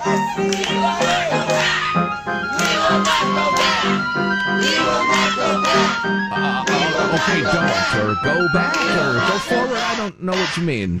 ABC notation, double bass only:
X:1
M:3/4
L:1/8
Q:1/4=191
K:Ab
V:1 name="Double bass" clef=bass
E,, z B,,, z E,, z | A,,, z A,,, A,,, z2 | [K:Fm] F,, z C,, z F,, z | C,, z G,,, z C,, F,,, |
G,,, z =D,, z G,,, B,,, | C,, z G,,, z C,, D,, | E,, z B,,, z E,, E,, | F,, z C,, z F,, z |
C,, z C,, z G,,, z | F,, z C,, z F,, z | F,, z4 z |]